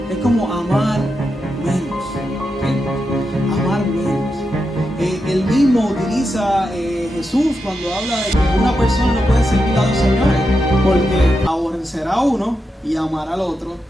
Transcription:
Already playing: G#3 D#4 G4 A#4 C5 G5 A#5
0.24 G#2 G#4
0.71 C#3 G#3 F4 G#4 C#5 D#5
0.96 C#3 G#3
1.19 C#3 G#3
1.43 C#3 F3
1.66 C#3
1.91 C6
2.14 C#3 C#4
2.40 C#6
2.62 C#3
2.86 C#3 G#3
3.09 C#3 G#3
3.33 C#3 F3
3.57 C#3
4.05 C#3 C#4 G#5
4.52 D#3 G3 A#3 D#4 D#5
4.76 D#3 A#3
5.00 D#3 A#3
5.24 D#3 G3
5.47 D#3
5.95 D#3 D#4 F4 F5
6.43 reverse cymbal
8.33 C2 C3 D#3 G3 D#4 G4 C5 G5, taiko, impact
8.57 C2 C3 C4 A#5
8.81 C2 C3 G3 A#5
9.04 C2 C3 C4
9.17 G#5
9.28 C2 C3 D#3 G5
9.51 C2 C3 G3
9.75 C2 C3 G3 F5
9.99 C2 C3 C4
10.22 C2 C3 D#3 G5
10.47 C2 C3 C4
10.71 C2 C3 G3 D4 D6
10.94 C2 C3 C4
11.18 C2 C3 D#3 D#5
11.41 C2 C3 G3

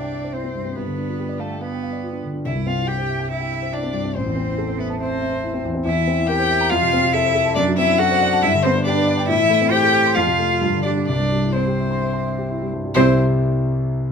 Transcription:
Already playing: C2 G2 C4 D4 E4 G4 C5 D5 E5 G5
0.02 G5
0.12 E5
0.24 C5
0.33 C4 E4 C5
0.44 C4
0.55 G2
0.65 C4
0.76 G2 B3 B4
0.87 D3
0.98 D4
1.09 F4
1.19 G4
1.29 D5
1.40 A3 A4 F5
1.51 G5
1.61 B3 B4 F5
1.72 G5
1.83 F5
1.93 D5
2.03 F4
2.13 D4
2.23 D3
2.34 D4
2.45 C2 E4 E5
2.55 G2
2.67 C4 F4 F5
2.77 E4
2.87 G4 G5
2.98 C5
3.09 E5
3.20 G5
3.30 E4 E5
3.41 G5
3.52 E5
3.62 C5
3.72 D4 E4 D5
3.83 C4
3.93 G2
4.04 C4
4.15 A1 C4 C5
4.26 E2
4.36 C4
4.47 E4
4.58 A4
4.68 C5
4.78 B3 B4 E5
4.90 A5
5.00 C4 C5 E5
5.21 E5
5.33 C5
5.43 E4
5.54 C4
5.65 E2
5.75 C4
5.85 E2 E4 E5
5.96 E3
6.07 C4
6.18 E4
6.27 G4 A#4 G5
6.39 C5
6.50 E5
6.61 A#5
6.69 F2 F4 F5
6.83 C3
6.93 C4
7.04 C3
7.13 E4 A4 E5
7.25 C5
7.35 A4
7.46 A5
7.55 F#2 D4 D5
7.67 F#3
7.77 C4 E4 E5
7.88 D4
7.98 F#4 A4 F#5
8.11 C5
8.22 D5
8.33 A5
8.42 G2 E4 E5
8.54 D3
8.63 B3 C4 C5
8.75 D4
8.85 D4 G4 D5
8.96 B4
9.08 D5
9.18 G5
9.28 A2 E4 E5
9.39 E3
9.50 A3
9.61 C4
9.71 G4 C5 G5
9.84 A4
9.94 C5
10.06 C6
10.15 F2 F4 F5
10.27 C3
10.39 A3
10.50 F4
10.61 G2
10.74 D3
10.83 G3 D4 D5
10.97 D4
11.05 C2 D4 D5
11.20 G2
11.32 G3
11.43 E4
11.53 C4 C5
11.67 G4
11.80 E5
11.91 C6
12.02 E5
12.13 C6
12.26 E5
12.38 G4
12.50 E4
12.62 G3
12.73 G2
12.85 G3
12.94 C2 C3 G3 C4 E4 C5 E5

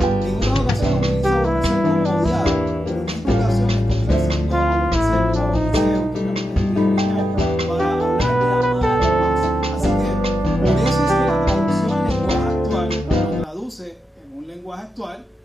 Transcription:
Already playing: B3 F4
0.00 G1 G3 D4 G#4 B4 G5, kick, closed hi-hat
0.21 closed hi-hat
0.41 G#1 B3 F4 G#4, snare
0.55 mid tom
0.62 B1
0.69 floor tom
0.79 C2 C3 E3 B3 D4 B4, kick, closed hi-hat
0.83 C4 D4 E5
1.03 cross-stick, closed hi-hat
1.23 E3 B3 D4 G4, closed hi-hat
1.44 E4, closed hi-hat
1.63 G2, kick, cross-stick, closed hi-hat
1.83 E3 B3 C4 D4 B4 E5, closed hi-hat
2.05 D4, closed hi-hat
2.25 E4, kick, closed hi-hat
2.43 E2 E3 A#3 D4 G4, kick, cross-stick, closed hi-hat
2.47 A#4 E5
2.67 closed hi-hat
2.86 A#3 D4 G4, closed hi-hat
3.08 cross-stick, closed hi-hat
3.25 A1 A2 G3 C#4 F4 G4, kick, closed hi-hat
3.29 A4 F5
3.47 G3 C#4 F4, closed hi-hat
3.69 cross-stick, closed hi-hat
3.90 kick, closed hi-hat
4.07 D2 D3 F3 C4 D4 E4, kick, closed hi-hat
4.12 C5 E5
4.30 cross-stick, closed hi-hat
4.50 F3 C4 F4, closed hi-hat
4.72 closed hi-hat
4.92 A1 A2 E4, kick, cross-stick, closed hi-hat
5.12 F3 C4 E4, closed hi-hat
5.33 D4, closed hi-hat
5.53 D#4, kick, closed hi-hat
5.70 B1 B2 G3 A3 D#4 A4, kick, cross-stick, closed hi-hat
5.74 D#4 B4 G5
5.95 closed hi-hat
6.15 G3 A3 D#4, closed hi-hat
6.36 cross-stick, closed hi-hat
6.56 G2 B2, kick, closed hi-hat
6.76 G3 A3 D#4 B5, closed hi-hat
6.98 G5, cross-stick, closed hi-hat
7.16 D#4 A4 B4 D#5 G5, closed hi-hat
7.34 E3 B3 D4 G4 B4, kick
7.38 E2 E5, closed hi-hat
7.59 cross-stick, closed hi-hat
7.79 B3 D4 G4, closed hi-hat
8.00 A4, closed hi-hat
8.20 B1 B2 B4, kick, cross-stick, closed hi-hat
8.40 B3 D4 G4, closed hi-hat
8.61 B4, closed hi-hat
8.81 A4, kick, closed hi-hat
8.98 D2 D3 F3 C4 D4, kick, cross-stick, closed hi-hat
9.02 C4 E4 C5 E5
9.22 closed hi-hat
9.42 F3 C4 E4, closed hi-hat
9.63 cross-stick, closed hi-hat
9.80 G1 G2 D4 G4, kick, closed hi-hat
9.84 F3 B3 D4 B4 F5
10.03 F3 B3 D4, closed hi-hat
10.24 cross-stick, closed hi-hat
10.45 E3 B3 D4, kick, closed hi-hat
10.58 C#4 D4
10.63 C2 C3 C4 D4 B4, kick, closed hi-hat
10.68 E5
10.86 cross-stick, closed hi-hat
11.06 E3 B3 D4 G4, closed hi-hat
11.27 E4, closed hi-hat
11.47 G2, kick, cross-stick, closed hi-hat
11.67 E3 B3 D4, closed hi-hat
11.88 D4, closed hi-hat
12.08 C4, kick, closed hi-hat
12.26 D2 D3 A3 C4 D4 F4 A4, kick, cross-stick, closed hi-hat
12.31 C5 F5
12.50 closed hi-hat
12.70 A3 C4 F4, closed hi-hat
12.91 cross-stick, closed hi-hat
13.04 C#4 D#4
13.09 G1 G2 F3 B3 D#4 G4 B4, kick, closed hi-hat
13.13 F5
13.31 F3 B3 D#4, closed hi-hat

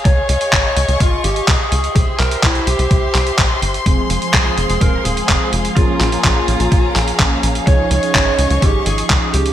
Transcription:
Already playing: G#4 F5
0.05 C#2 C#5 D#5 C#6, kick, closed hi-hat
0.29 C#2 C#5, closed hi-hat
0.41 closed hi-hat
0.53 G#1, kick, clap, closed hi-hat
0.77 C#2, closed hi-hat
0.89 C#2, closed hi-hat
1.00 G#1 F4, kick, closed hi-hat
1.24 G#1 G4, closed hi-hat
1.36 closed hi-hat
1.48 C#2 G#4, kick, clap, closed hi-hat
1.72 C#2, closed hi-hat
1.84 closed hi-hat
1.96 C2 G4 G#4 C5 E5 C6, kick, closed hi-hat
2.19 C2 A#4, clap, closed hi-hat
2.31 closed hi-hat
2.43 C2 E4, kick, clap, closed hi-hat
2.55 closed hi-hat
2.67 C2 G4, closed hi-hat
2.79 C2, closed hi-hat
2.91 C2, kick, closed hi-hat
3.15 C2, clap, closed hi-hat
3.27 closed hi-hat
3.38 A#1, kick, clap, closed hi-hat
3.62 G1, closed hi-hat
3.74 closed hi-hat
3.86 F1 F3 G#3 C4 G#4 C5 F5, kick, closed hi-hat
4.10 F1, closed hi-hat
4.22 F3 G#3 C4 G#4, closed hi-hat
4.34 C2 G#4, kick, clap, closed hi-hat
4.58 F1, closed hi-hat
4.69 F1, closed hi-hat
4.81 D#1 A#4, kick, closed hi-hat
5.05 D#1 G#4, closed hi-hat
5.17 closed hi-hat
5.29 F1, kick, clap, closed hi-hat
5.53 F1, closed hi-hat
5.65 closed hi-hat
5.76 A#1 F3 A#3 C#4 F4 G#4 C#5 A#5, kick, closed hi-hat
6.00 A#1 F4, clap, closed hi-hat
6.12 F3 A#3 C#4 G#4, closed hi-hat
6.24 A#1, kick, clap, closed hi-hat
6.48 A#1, closed hi-hat
6.60 A#1, closed hi-hat
6.72 A#1, kick, closed hi-hat
6.96 A#1, clap, closed hi-hat
7.08 closed hi-hat
7.19 A#1, kick, clap, closed hi-hat
7.43 A#1, closed hi-hat
7.55 closed hi-hat
7.67 C#2 F3 C#4 D#4 G#4 C#5 D#5 C#6, kick, closed hi-hat
7.91 C#2 C#5, closed hi-hat
8.03 F3 C#4 D#4 G#4, closed hi-hat
8.15 G#1, kick, clap, closed hi-hat
8.39 C#2, closed hi-hat
8.50 C#2, closed hi-hat
8.62 G#1 G4, kick, closed hi-hat
8.86 G#1 G#4, closed hi-hat
8.98 closed hi-hat
9.10 C#2, kick, clap, closed hi-hat
9.34 C#2 G4, closed hi-hat
9.46 closed hi-hat

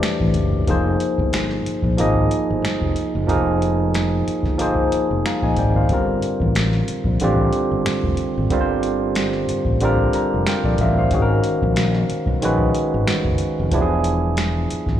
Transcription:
Already playing: E3 A3 D4 G4 C5 D5
0.03 finger snap, snare, closed hi-hat
0.20 A1, kick
0.34 F#1, kick, closed hi-hat
0.52 kick
0.67 F1 F3 A#3 D#4 G#4 C5, kick, closed hi-hat
1.00 closed hi-hat
1.18 G1, kick
1.33 finger snap, snare, closed hi-hat
1.51 snare
1.66 muted fretless electric bass stroke, closed hi-hat
1.82 A#1, kick
1.97 G#1 F3 A#3 D#4 G#4 D#5, closed hi-hat
2.15 kick
2.31 closed hi-hat
2.50 G1
2.65 finger snap, muted fretless electric bass stroke, snare, closed hi-hat
2.81 F1, kick
2.96 closed hi-hat
3.15 F#1
3.27 F1 F3 A#3 D#4 G#4 A#4, kick, closed hi-hat
3.62 closed hi-hat
3.94 finger snap, snare, closed hi-hat
4.28 muted fretless electric bass stroke, closed hi-hat
4.43 G1, kick, snare
4.58 F3 A#3 D#4 G#4 C5, closed hi-hat
4.75 kick
4.92 muted fretless electric bass stroke, closed hi-hat
5.11 F1
5.26 F5 A#5, finger snap, snare, closed hi-hat
5.42 A#1 D#5 G#5, kick
5.57 G#1 D5 G5, kick, closed hi-hat
5.74 C5 F5, kick
5.89 G1 D3 G3 C4 F4, kick, closed hi-hat
5.94 A#4
6.22 closed hi-hat
6.40 A1, kick
6.55 finger snap, snare, closed hi-hat
6.73 snare
6.88 muted fretless electric bass stroke, closed hi-hat
7.04 A#1, kick
7.20 A1 D3 G3 C4 F4, closed hi-hat
7.24 G4
7.36 kick
7.53 closed hi-hat
7.72 G1
7.86 finger snap, muted fretless electric bass stroke, snare, closed hi-hat
8.03 F1, kick
8.17 closed hi-hat
8.38 G#1
8.50 G1 D3 G3 C4 F4 A#4, kick, closed hi-hat
8.61 C5
8.83 closed hi-hat
9.15 finger snap, snare, closed hi-hat
9.33 snare
9.49 muted fretless electric bass stroke, closed hi-hat
9.65 A1, kick
9.81 D3 G3 C4 F4, closed hi-hat
9.85 A#4
9.97 kick
10.13 A#5, muted fretless electric bass stroke, closed hi-hat
10.34 F1
10.47 F4 A#4 G5, finger snap, snare, closed hi-hat
10.64 A#1 A4 D5, kick
10.78 A1 A#4 E5 F5, kick, closed hi-hat
10.96 C5 F5, kick
11.11 G#1 D#3 G#3 C#4 F#4, kick, closed hi-hat
11.15 G#4
11.22 A#4
11.44 closed hi-hat
11.62 A#1, kick
11.76 finger snap, snare, closed hi-hat
11.95 snare
12.10 muted fretless electric bass stroke, closed hi-hat
12.26 B1, kick
12.42 A#1 D#3 G#3 C#4 F#4 B4, closed hi-hat
12.58 kick
12.75 closed hi-hat
12.94 G#1
13.08 finger snap, muted fretless electric bass stroke, snare, closed hi-hat
13.25 F#1, kick
13.38 closed hi-hat
13.60 F1
13.71 E1 F3 B3 D4 E4 G4, kick, closed hi-hat
13.82 G#4
14.04 closed hi-hat
14.37 finger snap, snare, closed hi-hat
14.71 muted fretless electric bass stroke, closed hi-hat
14.86 G#1, kick, snare

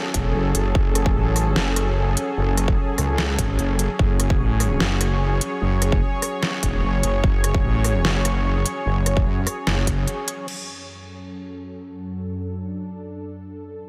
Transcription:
Already playing: F#3 C#4 G#4 A4
0.14 E1, kick, closed hi-hat
0.34 F#1
0.55 F#1, closed hi-hat
0.75 F#1, kick
0.95 cross-stick, closed hi-hat
1.06 kick
1.16 A1
1.36 cross-stick, open hi-hat
1.56 F#1, snare
1.76 cross-stick, closed hi-hat
2.17 closed hi-hat
2.37 F#1
2.58 cross-stick, closed hi-hat
2.68 kick
2.98 C#2, cross-stick, open hi-hat
3.18 snare
3.39 G#1, kick, closed hi-hat
3.59 F#1, closed hi-hat
3.79 closed hi-hat
3.99 F#1 C#5, kick
4.20 cross-stick, closed hi-hat
4.30 kick
4.40 A1
4.60 cross-stick, open hi-hat
4.80 F#1, snare
5.01 cross-stick, closed hi-hat
5.41 closed hi-hat
5.62 F#1
5.82 cross-stick, closed hi-hat
5.92 kick
6.22 cross-stick, open hi-hat
6.43 snare
6.63 E1, kick, closed hi-hat
6.83 F#1
7.03 F#1, closed hi-hat
7.24 F#1, kick
7.44 cross-stick, closed hi-hat
7.54 kick
7.64 A1
7.84 cross-stick, open hi-hat
8.05 F#1, snare
8.25 cross-stick, closed hi-hat
8.66 closed hi-hat
8.86 F#1
9.06 cross-stick, closed hi-hat
9.17 kick
9.26 F#2
9.47 cross-stick, open hi-hat
9.67 F#1, snare
9.87 kick, closed hi-hat
10.08 closed hi-hat
10.28 closed hi-hat
10.48 F#2 F#3 C#4 A4, crash
12.10 D4
13.72 A2 E3 C#4

